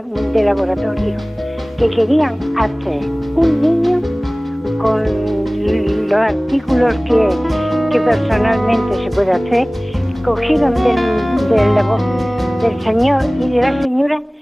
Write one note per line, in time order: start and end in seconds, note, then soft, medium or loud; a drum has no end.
0.15 0.73 C#2 medium
0.15 0.95 C#4 soft
0.15 0.56 E4 soft
0.15 0.56 B4 soft
0.15 0.56 D#5 medium
0.15 kick soft
0.15 cross-stick medium
0.15 snare soft
0.36 snare soft
0.56 snare soft
0.76 0.95 G#1 medium
0.76 1.34 E4 soft
0.76 1.34 B4 soft
0.76 1.34 D#5 soft
0.76 kick soft
0.76 snare soft
0.96 1.35 G#1 medium
0.96 1.76 G#3 soft
0.96 kick soft
0.96 cross-stick soft
0.96 snare soft
1.17 snare soft
1.37 1.75 C#2 medium
1.37 1.75 E4 soft
1.37 1.75 B4 soft
1.37 1.75 D#5 soft
1.37 snare soft
1.58 kick soft
1.58 cross-stick soft
1.58 snare soft
1.78 2.36 F#2 medium
1.78 2.58 F#3 soft
1.78 2.36 C#4 soft
1.78 2.37 E4 soft
1.78 2.37 A4 soft
1.78 kick soft
1.78 snare soft
1.99 snare soft
2.19 cross-stick soft
2.19 snare soft
2.40 2.59 C#2 medium
2.40 2.98 C#4 soft
2.40 2.98 E4 soft
2.40 2.98 A4 soft
2.40 kick soft
2.40 snare soft
2.60 2.98 C#2 medium
2.60 3.40 C#3 soft
2.60 kick soft
2.60 cross-stick soft
2.60 snare soft
2.81 snare soft
3.00 3.39 B1 medium
3.00 3.38 C#4 soft
3.00 3.38 E4 soft
3.00 3.39 A4 soft
3.00 snare soft
3.21 kick soft
3.21 snare soft
3.42 3.99 A1 medium
3.42 4.21 A3 soft
3.42 4.00 C#4 soft
3.42 4.00 G#4 soft
3.42 4.00 B4 soft
3.42 kick soft
3.42 cross-stick soft
3.42 snare soft
3.62 snare soft
3.83 snare soft
4.02 4.22 E2 medium
4.02 4.61 C#4 soft
4.02 4.61 G#4 soft
4.02 4.61 B4 soft
4.02 kick soft
4.02 snare soft
4.23 4.61 E2 medium
4.23 5.03 E3 soft
4.23 kick soft
4.23 cross-stick soft
4.23 snare soft
4.44 snare soft
4.64 5.02 A1 medium
4.64 5.02 C#4 soft
4.64 5.02 G#4 soft
4.64 5.02 B4 soft
4.64 snare soft
4.85 kick soft
4.85 cross-stick soft
4.85 snare soft
5.04 5.62 G#1 medium
5.04 5.84 G#3 soft
5.04 5.63 D#4 soft
5.04 5.63 F#4 soft
5.04 5.63 C5 soft
5.04 kick soft
5.04 snare soft
5.26 snare soft
5.46 cross-stick soft
5.46 snare soft
5.65 5.85 D#2 medium
5.65 6.24 D#4 soft
5.65 6.24 F#4 soft
5.65 6.24 C5 medium
5.65 kick soft
5.65 snare soft
5.86 6.25 D#2 medium
5.86 6.66 D#3 soft
5.86 kick soft
5.86 cross-stick soft
5.86 snare soft
6.07 snare soft
6.27 6.65 D#2 medium
6.27 6.53 D#4 soft
6.27 6.54 F#4 soft
6.27 6.54 C5 soft
6.27 snare soft
6.48 kick soft
6.48 snare soft
6.68 6.87 C#2 medium
6.68 7.48 C#3 soft
6.68 7.06 E3 soft
6.68 7.06 B3 soft
6.68 7.06 D#4 soft
6.68 kick medium
6.68 cross-stick medium
6.68 snare soft
6.68 shaker medium
6.88 7.46 C#2 medium
6.88 snare soft
6.88 shaker soft
7.09 7.67 E3 soft
7.09 7.67 B3 soft
7.09 7.41 B3 medium
7.09 7.67 D#4 medium
7.09 snare soft
7.29 kick soft
7.29 snare soft
7.29 shaker medium
7.44 7.52 E4 medium
7.50 8.07 G#1 medium
7.50 8.29 G#2 soft
7.50 7.90 D#4 medium
7.50 kick soft
7.50 cross-stick medium
7.50 snare soft
7.50 shaker medium
7.70 8.28 E3 medium
7.70 8.28 B3 soft
7.70 8.28 D#4 medium
7.70 snare soft
7.70 shaker soft
7.91 8.13 D#4 medium
7.91 snare soft
8.11 8.30 G#1 medium
8.11 8.34 C#4 medium
8.11 kick soft
8.11 cross-stick medium
8.11 snare soft
8.11 shaker medium
8.31 8.50 G1 medium
8.31 9.10 G3 soft
8.31 8.69 B3 soft
8.31 9.13 B3 medium
8.31 8.69 F4 soft
8.31 8.69 A4 soft
8.31 kick medium
8.31 snare soft
8.31 shaker medium
8.51 9.09 G1 medium
8.51 snare soft
8.51 shaker soft
8.72 9.12 B3 soft
8.72 9.12 F4 soft
8.72 9.13 A4 medium
8.72 cross-stick soft
8.72 snare soft
8.92 kick soft
8.92 snare soft
8.92 shaker medium
9.11 9.70 D2 medium
9.11 9.92 D3 soft
9.11 kick medium
9.11 cross-stick soft
9.11 snare soft
9.11 shaker medium
9.32 9.91 B3 medium
9.32 9.91 F4 soft
9.32 9.91 A4 medium
9.32 snare soft
9.32 shaker soft
9.53 snare soft
9.53 shaker soft
9.73 9.93 G1 medium
9.73 kick soft
9.73 snare soft
9.73 shaker medium
9.94 10.13 F#1 medium
9.94 10.73 F#2 soft
9.94 10.34 F3 soft
9.94 10.35 A#3 soft
9.94 10.35 C4 soft
9.94 kick medium
9.94 cross-stick medium
9.94 snare soft
9.94 shaker medium
10.14 10.71 F#1 medium
10.14 snare soft
10.14 shaker soft
10.35 10.79 A#3 medium
10.35 snare soft
10.55 10.72 F3 soft
10.55 10.72 A#3 medium
10.55 10.73 C4 medium
10.55 kick soft
10.55 snare soft
10.55 shaker soft
10.75 11.33 C#2 medium
10.75 11.55 C#3 soft
10.75 11.02 F3 soft
10.75 11.02 A#3 soft
10.75 11.02 C4 soft
10.75 10.97 F#4 medium
10.75 kick soft
10.75 cross-stick soft
10.75 snare soft
10.75 shaker medium
10.96 11.38 F4 medium
10.96 snare soft
10.96 shaker soft
11.16 11.33 F3 soft
11.16 11.33 A#3 soft
11.16 11.34 C4 medium
11.16 snare soft
11.36 11.56 F#1 medium
11.36 11.94 F#3 soft
11.36 11.94 C4 soft
11.36 11.57 C#4 medium
11.36 11.95 E4 medium
11.36 kick soft
11.36 cross-stick soft
11.36 snare soft
11.36 shaker medium
11.57 11.76 G#1 medium
11.57 12.36 G#2 soft
11.57 12.00 C4 medium
11.57 kick medium
11.57 snare soft
11.57 shaker medium
11.77 12.34 G#1 medium
11.77 snare soft
11.77 shaker soft
11.97 12.24 F#3 medium
11.97 13.00 B3 medium
11.97 12.24 C4 soft
11.97 12.24 E4 medium
11.97 cross-stick soft
11.97 snare soft
12.18 kick soft
12.18 snare soft
12.18 shaker medium
12.38 12.96 E2 medium
12.38 13.18 G#2 soft
12.38 12.93 F#3 soft
12.38 12.93 E4 soft
12.38 kick soft
12.38 cross-stick soft
12.38 snare soft
12.38 shaker medium
12.59 snare soft
12.59 shaker soft
12.79 snare soft
12.79 shaker soft
12.99 13.18 G#1 medium
12.99 kick soft
12.99 snare soft
12.99 shaker soft
13.19 13.39 C#2 medium
13.19 13.85 C#3 soft
13.19 13.46 F3 soft
13.19 13.46 C4 soft
13.19 13.46 D#4 medium
13.19 kick medium
13.19 cross-stick medium
13.19 snare soft
13.19 shaker medium
13.40 13.85 C#2 medium
13.40 snare soft
13.40 shaker soft
13.61 13.85 F3 soft
13.61 13.85 C4 soft
13.61 13.85 C#4 medium
13.61 13.85 D#4 soft
13.61 snare soft
13.81 kick soft
13.81 snare soft
13.81 shaker medium